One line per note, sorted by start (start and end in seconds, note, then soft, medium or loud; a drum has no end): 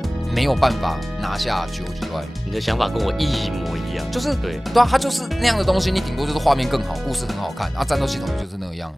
0.04 1.98 E1 loud
0.04 2.32 E3 loud
0.04 2.32 G#3 medium
0.04 2.31 B3 medium
0.04 2.32 B3 medium
0.04 2.33 D#4 loud
0.04 2.65 G#4 medium
0.04 2.31 G#4 medium
0.04 2.65 D#5 medium
0.04 2.31 D#5 loud
0.04 2.65 B5 medium
0.04 kick loud
0.04 closed hi-hat medium
0.04 shaker medium
0.23 shaker soft
0.36 kick loud
0.36 closed hi-hat medium
0.57 kick loud
0.57 shaker medium
0.70 cross-stick medium
0.70 snare loud
0.70 closed hi-hat medium
0.70 shaker medium
0.90 shaker soft
1.02 closed hi-hat medium
1.23 shaker soft
1.35 closed hi-hat loud
1.35 shaker medium
1.55 shaker soft
1.68 closed hi-hat medium
1.68 shaker medium
1.88 shaker soft
2.02 cross-stick medium
2.02 snare loud
2.02 closed hi-hat medium
2.02 shaker medium
2.22 shaker medium
2.35 2.64 A#1 medium
2.35 closed hi-hat medium
2.55 shaker medium
2.67 4.81 A1 loud
2.67 2.98 E3 loud
2.67 2.98 F#3 medium
2.67 2.99 A3 medium
2.67 4.95 C#4 medium
2.67 2.99 C#4 loud
2.67 5.28 F#4 medium
2.67 4.95 A4 medium
2.67 5.28 C#5 medium
2.67 4.95 E5 loud
2.67 5.28 A5 medium
2.67 kick loud
2.67 closed hi-hat medium
2.67 shaker medium
2.88 shaker soft
2.99 3.31 E3 loud
2.99 3.31 F#3 medium
2.99 3.31 A3 medium
2.99 3.31 C#4 loud
2.99 kick loud
2.99 closed hi-hat medium
3.21 kick loud
3.21 shaker medium
3.33 4.57 E3 loud
3.33 4.57 F#3 medium
3.33 4.57 A3 medium
3.33 4.57 C#4 loud
3.33 cross-stick medium
3.33 snare loud
3.33 closed hi-hat medium
3.33 shaker medium
3.54 shaker soft
3.66 open hi-hat medium
3.87 shaker soft
3.99 closed hi-hat loud
3.99 shaker medium
4.20 shaker soft
4.32 kick medium
4.32 closed hi-hat medium
4.32 shaker medium
4.52 shaker soft
4.65 4.96 E3 medium
4.65 4.96 F#3 medium
4.65 4.97 A3 medium
4.65 4.97 C#4 medium
4.65 cross-stick medium
4.65 snare loud
4.65 closed hi-hat medium
4.65 shaker medium
4.85 kick loud
4.85 shaker medium
4.98 5.29 E3 medium
4.98 5.29 F#3 medium
4.98 5.30 A3 medium
4.98 5.30 C#4 medium
4.98 closed hi-hat medium
5.19 shaker medium
5.31 7.25 E1 loud
5.31 7.59 E3 medium
5.31 7.58 G#3 medium
5.31 7.60 G#3 medium
5.31 7.60 B3 medium
5.31 5.61 E4 loud
5.31 7.58 E4 medium
5.31 7.93 G#4 medium
5.31 7.58 B4 medium
5.31 7.93 B4 medium
5.31 7.60 D#5 loud
5.31 7.93 B5 medium
5.31 kick loud
5.31 closed hi-hat medium
5.31 shaker medium
5.51 shaker soft
5.63 6.14 B3 medium
5.63 kick loud
5.63 closed hi-hat medium
5.84 kick loud
5.84 shaker medium
5.97 cross-stick medium
5.97 snare loud
5.97 closed hi-hat medium
5.97 shaker medium
6.17 shaker soft
6.30 closed hi-hat medium
6.50 shaker soft
6.63 6.93 C#4 medium
6.63 closed hi-hat loud
6.63 shaker medium
6.83 shaker soft
6.95 7.26 B3 medium
6.95 closed hi-hat medium
6.95 shaker medium
7.16 shaker soft
7.29 cross-stick medium
7.29 snare loud
7.29 closed hi-hat medium
7.29 shaker medium
7.49 shaker medium
7.63 7.91 A#1 medium
7.63 closed hi-hat medium
7.83 shaker medium
7.94 8.44 A1 loud
7.94 8.26 E3 loud
7.94 8.44 F#3 medium
7.94 8.26 F#3 medium
7.94 8.26 A3 medium
7.94 8.24 C#4 loud
7.94 8.26 C#4 loud
7.94 8.44 F#4 medium
7.94 8.44 C#5 medium
7.94 8.44 A5 medium
7.94 kick loud
7.94 closed hi-hat medium
7.94 shaker medium
8.15 shaker soft
8.27 8.44 E3 loud
8.27 8.44 F#3 medium
8.27 8.44 G#3 medium
8.27 8.44 C#4 loud
8.27 kick loud
8.27 closed hi-hat medium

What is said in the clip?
没有办法拿下 GOTY。你的想法跟我一模一样，就是对，对啊，它就是那样的东西，你顶多就是画面更好，故事很好看啊，战斗系统也就是那样。